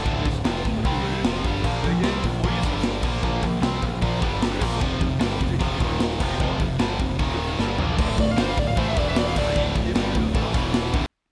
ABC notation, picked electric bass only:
X:1
M:4/4
L:1/8
Q:1/4=152
K:Dm
V:1 name="Picked electric bass" clef=bass
D,,, D,,, F,,, D,,, C,,2 F,,, G,,, | B,,, B,,, C,, B,,, B,,, G,,,2 B,,, | B,,, B,,, C,, B,,, B,,, G,,,2 B,,, | F,,, F,,, G,,, F,,, F,,, _E,,,2 F,,, |
F,,, F,,, G,,, F,,, _E,,,2 G,,, B,,, | D,,, D,,, G,,, D,,, A,,, E,,,2 D,,, | D,,, D,,, G,,, D,,, A,,, E,,,2 D,,, |]